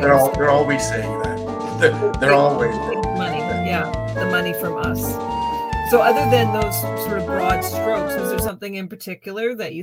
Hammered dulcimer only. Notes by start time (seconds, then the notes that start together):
0.11 A3 C#4 E4 A4
0.56 A3 C#4 E4 A4
1.03 A3 C#4 E4 A4
1.46 A#3 D4 G4 A#4
1.92 A#3 D4 G4 A#4
2.36 A3 D4 F4 A4
2.79 A3 D4 F4 A4
3.24 A#3 D4 F4 A#4
3.71 A#3 D4 F4 A#4
4.16 A3 C#4 E4 A4
4.60 A3 C#4 E4 A4
5.03 A#3 D4 G4 A#4
5.48 A#3 D4 G4 A#4
5.93 A3 D4 F4 A4
6.37 A3 D4 F4 A4
6.82 A3 C#4 E4 A4
7.26 A3 C#4 E4 A4
7.71 A3 C#4 F#4 A4
8.14 A3 C#4 F#4 A4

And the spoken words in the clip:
They're, all, they're always saying that. they're, they're always broke. Money, yeah, the money from us. So, other than those sort of broad strokes, was there something in particular that you